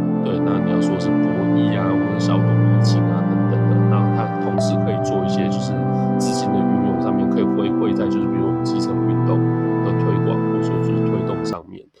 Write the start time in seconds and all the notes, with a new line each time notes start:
Already playing: C3 F3 A3 D4 A4
1.16 A#2
1.64 G3
2.68 G4
4.58 C3 E5
5.35 B3
6.09 E4
7.95 B2
8.38 A4
8.55 E3
9.00 A3
11.35 C3